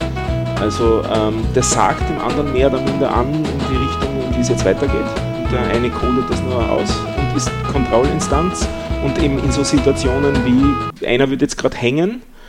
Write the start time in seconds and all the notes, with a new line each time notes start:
0.00 C2 E2 B2 E3 G#3 B3 E4
0.16 E3 G#3 B3 E4 F#4, snare
0.23 E2, snare
0.27 B1 B2 E3 G#3 B3 E4, kick, snare
0.44 E3 G#3 B3 E4, snare
0.56 F#1 E2 B2 E3 G#3 B3 E4 G#4, snare, hi-hat pedal
0.73 E3 G#3 B3 E4, snare
0.79 snare
0.85 G#1 E3 G#3 B3 E4, kick, snare
1.02 E3 G#3 B3 E4, snare
1.14 A1 E2 B2 E3 G#3 B3 E4, snare, hi-hat pedal
1.30 E3 G#3 B3 E4, snare
1.37 snare
1.42 B1 B2 D#3 A3 B3 F#4, kick, snare
1.59 A3 B3 F#4 G#4, snare
1.71 A1 B2 D#3 A3 B3 D#4 F#4, snare, hi-hat pedal
1.88 A3 B3 D#4 F#4, snare
1.95 snare
2.00 C#2 D#3 A3 B3 F#4, kick, snare
2.17 A3 B3 D#4 F#4, muted upright bass stroke, snare
2.28 D#2 B2 D#3 A3 B3 F#4, snare, hi-hat pedal
2.45 A3 B3 D#4 F#4, snare
2.57 E2 B2 E3 G#3 B3 E4, kick, snare
2.75 E3 G#3 B3 E4, snare
2.87 E2 F#2 B2 E3 G#3 B3 E4, snare, hi-hat pedal
3.03 E3 G#3 B3 E4, muted upright bass stroke, snare
3.10 snare
3.15 G#2 E3 G#3 B3 E4, kick, snare
3.32 E3 G#3 B3 E4, muted upright bass stroke, snare
3.44 D#2 E2 B2 E3 G#3 B3 E4, snare, hi-hat pedal
3.61 E3 G#3 B3 E4 G#4, snare
3.73 E2 B2 E3 G#3 B3 E4 G#4, kick, snare
3.90 E3 G#3 B3 E4, snare
4.01 C#2 E2 B2 E3 G#3 B3 E4, kick, snare, hi-hat pedal
4.19 E3 G#3 B3 E4, snare
4.25 snare
4.31 B1 E3 G#3 B3 E4, kick, snare
4.47 E3 G#3 B3 E4, snare
4.59 G#1 E2 B2 E3 G#3 B3 E4, kick, snare, hi-hat pedal
4.76 E3 G#3 B3 C#4 E4, snare
4.82 snare
4.87 A1 A2 E3 A3 C#4 E4, kick, snare
5.05 A3 C#4 E4, snare
5.16 B1 A2 E3 A3 C#4 E4, kick, snare, hi-hat pedal
5.33 A3 C#4 E4, snare
5.44 C#2 E3 A3 C#4 E4 A4, kick, snare
5.62 A3 C#4 E4, snare
5.73 D#2 A2 E3 A3 C#4 E4, kick, snare, hi-hat pedal
5.90 A3 C#4 E4 G#4, snare
5.97 E2, snare
6.02 E2 B2 E3 G#3 B3 E4 G#4, kick, snare
6.19 E3 G#3 B3 E4, snare
6.31 E2 F#2 B2 E3 G#3 B3 E4, kick, snare, hi-hat pedal
6.47 E3 G#3 B3 E4, snare
6.59 G#2 E3 G#3 B3 E4, kick, snare
6.76 E3 G#3 B3 E4 F#4, snare
6.88 E2 A2 B2 E3 G#3 B3 E4 G#4, kick, snare, hi-hat pedal
7.06 E3 G#3 B3 E4, snare
7.12 snare
7.17 B2 D#3 A3 B3 F#4, kick, snare
7.34 A3 B3 F#4 G#4, snare
7.46 B1 B2 D#3 A3 B3 F#4 A4, kick, snare, hi-hat pedal
7.63 A3 B3 F#4 G#4, snare
7.74 D#2 D#3 A3 B3 F#4, kick, snare
7.90 A3 B3 F#4, snare
8.03 F#2 B2 D#3 A3 B3 F#4, kick, snare, hi-hat pedal
8.21 A3 B3 F#4 G#4, snare
8.32 E2 B2 E3 G#3 B3 E4 G#4, kick
8.49 E3 G#3 B3 E4, snare
8.61 D#2 E2 B2 E3 G#3 B3 E4, kick, snare, hi-hat pedal
8.78 E3 G#3 B3 E4, snare
8.85 snare
8.90 C#2 E3 G#3 B3 E4, kick, snare
9.07 E3 G#3 B3 E4, snare
9.18 B1 E2 B2 E3 G#3 B3 E4, kick, snare, hi-hat pedal
9.36 E3 G#3 B3 C#4 E4, snare
9.43 snare
9.47 E1 E2 B2 E3 G#3 B3 C#4 E4, kick, snare
9.63 E3 G#3 B3 E4, muted upright bass stroke, snare
9.75 F1 E2 B2 E3 G#3 B3 E4, kick, snare, hi-hat pedal
9.93 E3 G#3 B3 E4, snare
10.04 F#1 E3 G#3 B3 E4 B4, kick, snare
10.22 E3 G#3 B3 E4, snare
10.34 G#1 E2 B2 E3 G#3 B3 E4, kick, snare, hi-hat pedal
10.51 E3 G#3 B3 E4, snare
10.57 snare
10.63 A1 A2 E3 A3 C#4 E4 G#4, kick, snare
10.79 A3 C#4 E4, snare